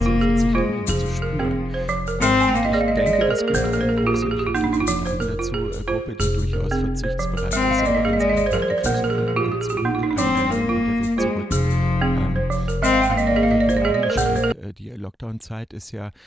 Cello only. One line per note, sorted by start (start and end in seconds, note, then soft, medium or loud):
0.00 0.56 A#3 loud
0.55 0.89 G#3 medium
0.87 1.87 F3 medium
2.21 2.56 C4 loud
2.54 2.81 A#3 medium
2.81 2.89 A#3 medium
2.88 3.39 G#3 medium
3.39 4.50 A#3 medium
7.53 7.87 C4 loud
7.86 8.18 A#3 medium
8.19 8.50 G#3 medium
8.52 8.58 F3 medium
8.59 8.65 F3 soft
8.66 8.74 F3 medium
8.75 8.80 F3 soft
8.81 8.87 F3 medium
8.87 8.96 F3 soft
8.96 9.04 F3 soft
9.04 9.11 F3 soft
9.11 9.19 F3 soft
9.20 9.25 F3 soft
9.25 9.34 F3 medium
9.36 9.43 F3 medium
10.18 10.52 C4 loud
10.51 11.18 A#3 loud
11.19 11.49 G#3 medium
11.50 12.46 F3 medium
12.83 13.08 C4 loud
13.10 13.16 C4 medium
13.14 13.80 A#3 loud
13.81 14.15 G#3 medium
14.13 14.52 A#3 medium